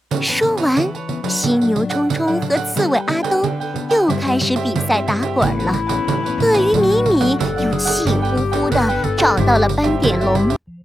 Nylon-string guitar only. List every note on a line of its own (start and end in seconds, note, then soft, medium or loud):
0.11 0.74 A2 medium
0.11 0.23 E3 soft
0.11 0.23 B3 soft
0.11 0.23 C#4 medium
0.29 0.40 E3 medium
0.29 0.40 B3 medium
0.29 0.40 C#4 medium
0.42 0.75 E3 medium
0.42 0.86 B3 medium
0.42 0.86 C#4 medium
0.76 1.07 E3 medium
1.08 1.19 E3 medium
1.08 1.20 B3 medium
1.08 1.20 C#4 medium
1.23 1.53 F#3 medium
1.23 1.53 A3 medium
1.23 1.54 D4 medium
1.42 2.06 A2 medium
1.61 1.72 F#3 medium
1.61 1.72 A3 medium
1.61 1.72 D4 medium
1.75 2.20 F#3 soft
1.75 2.21 A3 soft
1.75 2.21 D4 medium
2.10 2.73 A2 medium
2.27 2.71 F#3 medium
2.27 2.71 A3 medium
2.27 2.71 D4 medium
2.75 3.39 G3 medium
2.75 2.95 B3 medium
2.75 2.96 D4 medium
2.75 2.96 A4 medium
3.07 3.69 B3 medium
3.07 3.69 D4 medium
3.07 3.69 A4 medium
3.42 4.05 D3 medium
3.74 3.96 B3 medium
3.74 3.96 D4 soft
3.74 3.96 A4 medium
4.07 4.71 G2 medium
4.07 4.18 G3 medium
4.07 4.18 C4 medium
4.07 4.19 E4 medium
4.25 4.37 G3 medium
4.25 4.37 C4 medium
4.25 4.37 E4 medium
4.41 4.73 G3 medium
4.41 4.72 C4 soft
4.41 4.73 E4 soft
4.74 5.38 G2 medium
4.93 5.37 G3 medium
4.93 5.37 C4 medium
4.93 5.37 E4 medium
5.42 6.05 A2 medium
5.42 5.73 E3 soft
5.42 5.73 B3 medium
5.42 5.73 C#4 medium
5.89 6.07 E3 medium
5.89 6.18 B3 medium
5.89 6.18 C#4 medium
6.08 6.25 E3 medium
6.26 6.69 E3 medium
6.26 6.70 B3 medium
6.26 6.70 C#4 medium
6.74 7.37 A2 medium
6.74 7.18 F#3 medium
6.74 7.18 A3 medium
6.74 7.19 D4 medium
7.20 7.50 F#3 medium
7.20 7.50 A3 medium
7.20 7.50 D4 medium
7.41 8.03 A2 medium
7.58 8.02 F#3 medium
7.58 8.02 A3 medium
7.58 8.02 D4 medium
8.07 8.69 G3 medium
8.07 8.38 B3 medium
8.07 8.38 D4 medium
8.07 8.38 A4 medium
8.53 8.82 B3 medium
8.53 8.82 D4 medium
8.53 8.82 A4 medium
8.72 9.35 D3 medium
8.90 9.34 B3 medium
8.90 9.34 D4 medium
8.90 9.34 A4 medium
9.38 10.01 G2 medium
9.38 9.69 G3 medium
9.38 9.69 C4 medium
9.38 9.69 E4 medium
9.84 10.14 G3 medium
9.84 10.14 C4 medium
9.84 10.14 E4 medium
10.04 10.56 G2 medium
10.22 10.56 G3 medium
10.22 10.56 C4 medium
10.22 10.56 E4 medium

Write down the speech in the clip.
说完，犀牛冲冲和刺猬阿兜又开始比赛打滚了。鳄鱼米米又气呼呼的找到了斑点龙。